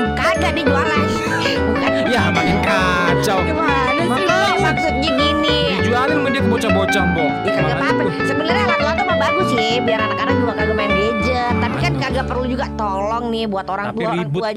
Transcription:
X:1
M:4/4
L:1/8
Q:"Swing" 1/4=200
K:D
V:1 name="Clean electric guitar"
f e d2 B A A A | B c B c e g2 f- | f e c2 B A A2 | B d B d e f2 f- |
f e d2 B A A2 | B c B c e g2 f- | f e c2 B A A2 | B d e f e d2 f- |
f e c2 B A A c | d6 z2 | z8 | z8 |]
V:2 name="Steel-string acoustic guitar"
[D,A,DFA] [DFA] [D,A,DFA] [DFA] [A,DFA] [DFA] [D,A,DFA] [DFA] | [A,,E,G,CGA] [G,CG] [A,,E,G,CGA] [G,CGA] [G,CGA] [G,CGA] [A,,E,G,CGA] [G,CGA] | [A,,E,G,CGA] [G,CGA] [A,,E,G,CGA] [G,CGA] [G,CGA] [G,CGA] [A,,E,G,CGA] [G,CGA] | [D,A,DFA] [DFA] [D,A,DFA] [DFA] [A,DFA] [DFA] [D,A,DFA] [DFA] |
[D,A,DFA] [DFA] [D,A,DFA] [DFA] [A,DFA] [DFA] [D,A,DFA] [DFA] | [A,,E,G,CGA] [G,CGA] [A,,E,G,CGA] [G,CGA] [G,CGA] [G,CGA] [A,,E,G,CGA] [G,CGA] | [A,,E,G,CGA] [G,CGA] [A,,E,G,CGA] [G,CGA] [G,CGA] [G,CGA] [A,,E,G,CGA] [G,CGA] | [D,A,DFA] [DFA] [D,A,DFA] [DFA] [A,DFA] [DFA] [D,A,DFA] [DFA] |
[A,,E,G,CGA] [G,CGA] [G,CGA] [G,CGA] [A,,E,G,CGA] [G,CGA] [G,CGA] [G,CGA] | [D,A,DFA] [DFA] [A,DFA] [DFA] [D,A,DFA] [DFA] [A,DFA] [DFA] | [D,A,DFA]8- | [D,A,DFA]8 |]
V:3 name="Fretless electric bass" clef=bass
D,, z E,, z F,, z G,, z | A,, z E,, z A,, z G,, z | E,, z D,, z C,, z E,, z | D,, z B,,, z A,,, z C,, z |
D,, z E,, z D,, z G,, z | A,, z G,, z F,, z E,, z | A,,, z C,, z B,,, z A,,, z | F,,, z E,,, z F,,, z B,,, z |
A,,, z A,, z G,, z E,, z | D,, z E,, z F,, z C,, z | D,,8- | D,,8 |]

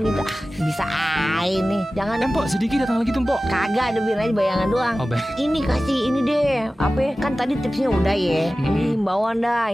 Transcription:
X:1
M:3/4
L:1/16
Q:1/4=161
K:Dm
V:1 name="Bandoneon"
_e4 z2 f4 g2 | a2 f2 e4 z2 a2- | a2 g2 g2 e2 e2 g2- | g8 e2 c2- |
c2 d4 e4- e ^c | d8 z4 | [K:D] z12 | z12 |]
V:2 name="String section"
z12 | z12 | z12 | z12 |
z12 | z12 | [K:D] [A,DF]2 z2 [A,DF]2 z2 [A,DF]2 z2 | [B,DG]2 z2 [B,DG]2 z2 [B,DG]2 z2 |]
V:3 name="Cello"
z12 | z12 | z12 | z12 |
z12 | z12 | [K:D] A,4 B,2 C2 D4 | E2 D4 B,2 D3 z |]
V:4 name="Grand piano" clef=bass
[G,,,G,,_E,G,B,G]2 z2 [G,,,G,,]2 z2 [G,,,G,,]2 z2 | [A,,,A,,F,A,DA]2 z2 [A,,,A,,]2 z2 [E,,,E,,]2 z/2 A,,,/2 B,,,/2 =B,,,/2 | [C,,C,E,G,CG]2 z2 [G,,,G,,]2 z2 [C,,C,]2 z2 | [E,,E,G,B,G]2 z2 [B,,,B,,]2 z2 [E,,E,]2 z2 |
[A,,,A,,D,E,A,E]2 z2 [E,,,E,,]2 z2 [A,,,A,,]2 z/2 =B,,,/2 C,,/2 ^C,,/2 | [D,,D,F,A,E]2 z2 [A,,,A,,]2 z2 [D,,D,]2 z2 | [K:D] [D,,D,F,A,F]2 z2 [A,,,A,,D,F,A,F]2 z2 [D,,D,F,A,F]2 z2 | [D,,D,G,B,G]2 z2 [D,,D,G,B,G]2 z2 [D,,D,G,B,G]2 z2 |]
V:5 name="Upright bass" clef=bass
G,,,3/2 z2 z/2 G,,,3/2 z2 z/2 G,,,3/2 z2 z/2 | A,,,3/2 z2 z/2 A,,,3/2 z2 z/2 E,,,3/2 z A,,,/2 B,,,/2 =B,,,/2 | C,,3/2 z2 z/2 G,,,3/2 z2 z/2 C,,3/2 z2 z/2 | E,,3/2 z2 z/2 B,,,3/2 z2 z/2 E,,3/2 z2 z/2 |
A,,,3/2 z2 z/2 E,,,3/2 z2 z/2 A,,,3/2 z =B,,,/2 C,,/2 ^C,,/2 | D,,3/2 z2 z/2 A,,,3/2 z2 z/2 D,,3/2 z2 z/2 | [K:D] D,,3/2 z2 z/2 A,,,3/2 z2 z/2 D,,3/2 z2 z/2 | D,,3/2 z2 z/2 D,,3/2 z2 z/2 D,,3/2 z2 z/2 |]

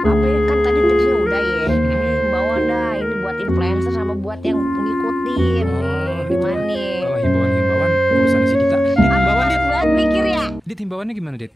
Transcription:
X:1
M:4/4
L:1/16
Q:1/4=68
K:Db
V:1 name="Clarinet"
A6 B2 c6 B2 | G3 z F4 G =A B c d e c d | c6 d2 f4 e4 |]
V:2 name="Grand piano"
=D,,4 F4 E,,4 [EG]4 | F,,4 [DF]4 F,,4 [CF]4 | G,,4 [B,D]4 C,,4 [B,E]4 |]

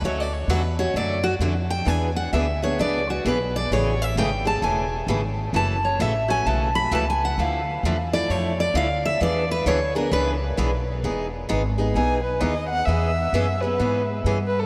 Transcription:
X:1
M:4/4
L:1/16
Q:"Swing" 1/4=131
K:Emix
V:1 name="Steel-string acoustic guitar"
(3c2 d2 c2 B2 c2 d2 F2 z2 =g2 | g2 f2 e2 c2 d2 F2 B2 d2 | c2 e2 =g2 a2 ^g4 z4 | a2 c2 e2 g2 a2 b2 (3a2 g2 f2 |
=f6 d2 c2 d2 f2 e2 | d2 B2 c2 _B2 =B2 z6 | [K:E] z16 | z16 |]
V:2 name="Violin"
z16 | z16 | z16 | z16 |
z16 | z16 | [K:E] z8 g2 B2 d2 f2 | e6 B6 z2 B A |]
V:3 name="Steel-string acoustic guitar"
[D,F,A,CF]2 z2 [D,F,A,CF]2 [A,CF]2 [D,F,A,CF]2 z2 [D,F,A,CF]2 z2 | [E,B,DG]2 z2 [E,B,DG]2 [B,DG]2 [E,B,DG]2 z2 [E,B,DG]2 z2 | [C,E,A,CG]2 z2 [C,E,A,CG]2 [A,CG]2 [C,E,A,CG]2 z2 [C,E,A,CG]2 z2 | [C,E,A,CF]2 z2 [C,E,A,CF]2 [A,CF]2 [C,E,A,CF]2 z2 [C,E,A,CF]2 z2 |
[D,=F,A,E]2 z2 [D,F,A,E]2 [F,A,E]2 [D,F,A,E]2 z2 [D,F,A,E]2 z2 | [E,B,DG]2 z2 [E,B,DG]2 [B,DG]2 [E,B,DG]2 z2 [E,B,DG]2 z2 | [K:E] [E,B,DG]2 z2 [E,B,DG]2 [B,DG]2 [E,B,DG]2 z2 [E,B,DG]2 z2 | [E,B,CG]2 z2 [E,B,CG]2 [B,CG]2 [E,B,CG]2 z2 [E,B,CG]2 z2 |]
V:4 name="Upright bass" clef=bass
D,,4 E,,4 F,,4 =F,,4 | E,,4 D,,4 C,,4 B,,,4 | A,,,4 G,,,4 E,,,4 G,,,4 | F,,,4 A,,,4 B,,,4 C,,4 |
D,,4 E,,4 =F,,4 D,,4 | E,,4 D,,4 C,,4 B,,,4 | [K:E] E,,,4 G,,,4 B,,,4 D,,4 | E,,4 F,,4 G,,4 =G,,4 |]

